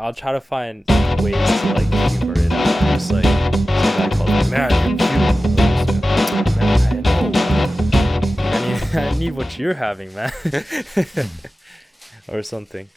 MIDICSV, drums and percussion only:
0, 0, Header, 1, 2, 480
1, 0, Start_track
1, 0, Tempo, 587659
1, 735, Time_signature, 4, 2, 24, 8
1, 10031, End_track
2, 0, Start_track
2, 0, Title_t, "Drums"
2, 728, Note_on_c, 9, 64, 94
2, 732, Note_on_c, 9, 36, 110
2, 732, Note_on_c, 9, 42, 103
2, 810, Note_off_c, 9, 64, 0
2, 814, Note_off_c, 9, 36, 0
2, 814, Note_off_c, 9, 42, 0
2, 859, Note_on_c, 9, 62, 36
2, 941, Note_off_c, 9, 62, 0
2, 968, Note_on_c, 9, 42, 58
2, 1049, Note_off_c, 9, 42, 0
2, 1213, Note_on_c, 9, 62, 35
2, 1214, Note_on_c, 9, 42, 82
2, 1218, Note_on_c, 9, 38, 111
2, 1218, Note_on_c, 9, 39, 87
2, 1295, Note_off_c, 9, 62, 0
2, 1296, Note_off_c, 9, 42, 0
2, 1300, Note_off_c, 9, 38, 0
2, 1300, Note_off_c, 9, 39, 0
2, 1336, Note_on_c, 9, 62, 34
2, 1336, Note_on_c, 9, 63, 83
2, 1417, Note_off_c, 9, 62, 0
2, 1417, Note_off_c, 9, 63, 0
2, 1452, Note_on_c, 9, 42, 76
2, 1452, Note_on_c, 9, 64, 91
2, 1533, Note_off_c, 9, 64, 0
2, 1534, Note_off_c, 9, 42, 0
2, 1682, Note_on_c, 9, 62, 30
2, 1685, Note_on_c, 9, 36, 84
2, 1696, Note_on_c, 9, 42, 96
2, 1764, Note_off_c, 9, 62, 0
2, 1767, Note_off_c, 9, 36, 0
2, 1778, Note_off_c, 9, 42, 0
2, 1814, Note_on_c, 9, 62, 37
2, 1896, Note_off_c, 9, 62, 0
2, 1924, Note_on_c, 9, 36, 89
2, 1930, Note_on_c, 9, 42, 82
2, 2006, Note_off_c, 9, 36, 0
2, 2012, Note_off_c, 9, 42, 0
2, 2055, Note_on_c, 9, 63, 75
2, 2137, Note_off_c, 9, 63, 0
2, 2161, Note_on_c, 9, 62, 37
2, 2165, Note_on_c, 9, 42, 77
2, 2173, Note_on_c, 9, 38, 96
2, 2173, Note_on_c, 9, 39, 75
2, 2243, Note_off_c, 9, 62, 0
2, 2247, Note_off_c, 9, 42, 0
2, 2254, Note_off_c, 9, 38, 0
2, 2254, Note_off_c, 9, 39, 0
2, 2299, Note_on_c, 9, 62, 41
2, 2299, Note_on_c, 9, 63, 90
2, 2380, Note_off_c, 9, 62, 0
2, 2380, Note_off_c, 9, 63, 0
2, 2408, Note_on_c, 9, 46, 59
2, 2413, Note_on_c, 9, 64, 79
2, 2490, Note_off_c, 9, 46, 0
2, 2494, Note_off_c, 9, 64, 0
2, 2645, Note_on_c, 9, 62, 40
2, 2645, Note_on_c, 9, 64, 99
2, 2647, Note_on_c, 9, 36, 99
2, 2647, Note_on_c, 9, 42, 96
2, 2726, Note_off_c, 9, 62, 0
2, 2726, Note_off_c, 9, 64, 0
2, 2728, Note_off_c, 9, 36, 0
2, 2729, Note_off_c, 9, 42, 0
2, 2882, Note_on_c, 9, 42, 63
2, 2964, Note_off_c, 9, 42, 0
2, 3130, Note_on_c, 9, 62, 32
2, 3131, Note_on_c, 9, 42, 93
2, 3135, Note_on_c, 9, 38, 101
2, 3135, Note_on_c, 9, 39, 83
2, 3212, Note_off_c, 9, 62, 0
2, 3213, Note_off_c, 9, 42, 0
2, 3217, Note_off_c, 9, 38, 0
2, 3217, Note_off_c, 9, 39, 0
2, 3254, Note_on_c, 9, 62, 36
2, 3254, Note_on_c, 9, 63, 74
2, 3335, Note_off_c, 9, 62, 0
2, 3335, Note_off_c, 9, 63, 0
2, 3368, Note_on_c, 9, 42, 71
2, 3373, Note_on_c, 9, 64, 82
2, 3449, Note_off_c, 9, 42, 0
2, 3455, Note_off_c, 9, 64, 0
2, 3599, Note_on_c, 9, 36, 95
2, 3601, Note_on_c, 9, 62, 33
2, 3609, Note_on_c, 9, 42, 84
2, 3680, Note_off_c, 9, 36, 0
2, 3683, Note_off_c, 9, 62, 0
2, 3691, Note_off_c, 9, 42, 0
2, 3732, Note_on_c, 9, 62, 34
2, 3813, Note_off_c, 9, 62, 0
2, 3840, Note_on_c, 9, 36, 97
2, 3845, Note_on_c, 9, 42, 76
2, 3921, Note_off_c, 9, 36, 0
2, 3927, Note_off_c, 9, 42, 0
2, 3975, Note_on_c, 9, 63, 72
2, 4057, Note_off_c, 9, 63, 0
2, 4075, Note_on_c, 9, 62, 35
2, 4081, Note_on_c, 9, 42, 91
2, 4088, Note_on_c, 9, 38, 102
2, 4088, Note_on_c, 9, 39, 79
2, 4157, Note_off_c, 9, 62, 0
2, 4163, Note_off_c, 9, 42, 0
2, 4170, Note_off_c, 9, 38, 0
2, 4170, Note_off_c, 9, 39, 0
2, 4210, Note_on_c, 9, 62, 39
2, 4210, Note_on_c, 9, 63, 86
2, 4292, Note_off_c, 9, 62, 0
2, 4292, Note_off_c, 9, 63, 0
2, 4321, Note_on_c, 9, 36, 75
2, 4321, Note_on_c, 9, 46, 60
2, 4326, Note_on_c, 9, 64, 80
2, 4403, Note_off_c, 9, 36, 0
2, 4403, Note_off_c, 9, 46, 0
2, 4408, Note_off_c, 9, 64, 0
2, 4553, Note_on_c, 9, 62, 38
2, 4553, Note_on_c, 9, 64, 94
2, 4559, Note_on_c, 9, 42, 96
2, 4560, Note_on_c, 9, 36, 100
2, 4635, Note_off_c, 9, 62, 0
2, 4635, Note_off_c, 9, 64, 0
2, 4641, Note_off_c, 9, 42, 0
2, 4642, Note_off_c, 9, 36, 0
2, 4795, Note_on_c, 9, 42, 61
2, 4877, Note_off_c, 9, 42, 0
2, 5042, Note_on_c, 9, 42, 84
2, 5044, Note_on_c, 9, 62, 36
2, 5046, Note_on_c, 9, 38, 99
2, 5046, Note_on_c, 9, 39, 83
2, 5124, Note_off_c, 9, 42, 0
2, 5125, Note_off_c, 9, 62, 0
2, 5128, Note_off_c, 9, 38, 0
2, 5128, Note_off_c, 9, 39, 0
2, 5162, Note_on_c, 9, 62, 32
2, 5162, Note_on_c, 9, 63, 75
2, 5244, Note_off_c, 9, 62, 0
2, 5244, Note_off_c, 9, 63, 0
2, 5282, Note_on_c, 9, 42, 75
2, 5284, Note_on_c, 9, 64, 90
2, 5364, Note_off_c, 9, 42, 0
2, 5366, Note_off_c, 9, 64, 0
2, 5516, Note_on_c, 9, 36, 101
2, 5527, Note_on_c, 9, 42, 92
2, 5598, Note_off_c, 9, 36, 0
2, 5609, Note_off_c, 9, 42, 0
2, 5757, Note_on_c, 9, 36, 84
2, 5762, Note_on_c, 9, 42, 73
2, 5838, Note_off_c, 9, 36, 0
2, 5844, Note_off_c, 9, 42, 0
2, 5891, Note_on_c, 9, 63, 81
2, 5973, Note_off_c, 9, 63, 0
2, 5995, Note_on_c, 9, 62, 33
2, 6003, Note_on_c, 9, 42, 93
2, 6010, Note_on_c, 9, 38, 95
2, 6010, Note_on_c, 9, 39, 91
2, 6077, Note_off_c, 9, 62, 0
2, 6085, Note_off_c, 9, 42, 0
2, 6092, Note_off_c, 9, 38, 0
2, 6092, Note_off_c, 9, 39, 0
2, 6134, Note_on_c, 9, 63, 91
2, 6216, Note_off_c, 9, 63, 0
2, 6244, Note_on_c, 9, 46, 53
2, 6251, Note_on_c, 9, 64, 83
2, 6326, Note_off_c, 9, 46, 0
2, 6333, Note_off_c, 9, 64, 0
2, 6483, Note_on_c, 9, 42, 103
2, 6483, Note_on_c, 9, 64, 95
2, 6484, Note_on_c, 9, 36, 94
2, 6565, Note_off_c, 9, 36, 0
2, 6565, Note_off_c, 9, 42, 0
2, 6565, Note_off_c, 9, 64, 0
2, 6719, Note_on_c, 9, 42, 72
2, 6801, Note_off_c, 9, 42, 0
2, 6853, Note_on_c, 9, 63, 58
2, 6935, Note_off_c, 9, 63, 0
2, 6969, Note_on_c, 9, 42, 90
2, 6970, Note_on_c, 9, 62, 36
2, 6973, Note_on_c, 9, 38, 96
2, 6973, Note_on_c, 9, 39, 87
2, 7051, Note_off_c, 9, 42, 0
2, 7051, Note_off_c, 9, 62, 0
2, 7055, Note_off_c, 9, 38, 0
2, 7055, Note_off_c, 9, 39, 0
2, 7092, Note_on_c, 9, 62, 33
2, 7092, Note_on_c, 9, 63, 72
2, 7174, Note_off_c, 9, 62, 0
2, 7174, Note_off_c, 9, 63, 0
2, 7205, Note_on_c, 9, 42, 71
2, 7208, Note_on_c, 9, 64, 81
2, 7287, Note_off_c, 9, 42, 0
2, 7290, Note_off_c, 9, 64, 0
2, 7441, Note_on_c, 9, 36, 99
2, 7450, Note_on_c, 9, 42, 90
2, 7522, Note_off_c, 9, 36, 0
2, 7531, Note_off_c, 9, 42, 0
2, 7576, Note_on_c, 9, 62, 35
2, 7657, Note_off_c, 9, 62, 0
2, 7682, Note_on_c, 9, 36, 84
2, 7688, Note_on_c, 9, 42, 76
2, 7764, Note_off_c, 9, 36, 0
2, 7770, Note_off_c, 9, 42, 0
2, 7814, Note_on_c, 9, 63, 69
2, 7896, Note_off_c, 9, 63, 0
2, 7920, Note_on_c, 9, 62, 35
2, 7924, Note_on_c, 9, 42, 77
2, 7931, Note_on_c, 9, 38, 96
2, 7931, Note_on_c, 9, 39, 85
2, 8002, Note_off_c, 9, 62, 0
2, 8005, Note_off_c, 9, 42, 0
2, 8012, Note_off_c, 9, 38, 0
2, 8012, Note_off_c, 9, 39, 0
2, 8059, Note_on_c, 9, 62, 40
2, 8059, Note_on_c, 9, 63, 97
2, 8141, Note_off_c, 9, 62, 0
2, 8141, Note_off_c, 9, 63, 0
2, 8169, Note_on_c, 9, 36, 92
2, 8169, Note_on_c, 9, 46, 62
2, 8177, Note_on_c, 9, 64, 81
2, 8251, Note_off_c, 9, 36, 0
2, 8251, Note_off_c, 9, 46, 0
2, 8259, Note_off_c, 9, 64, 0
2, 10031, End_track
0, 0, End_of_file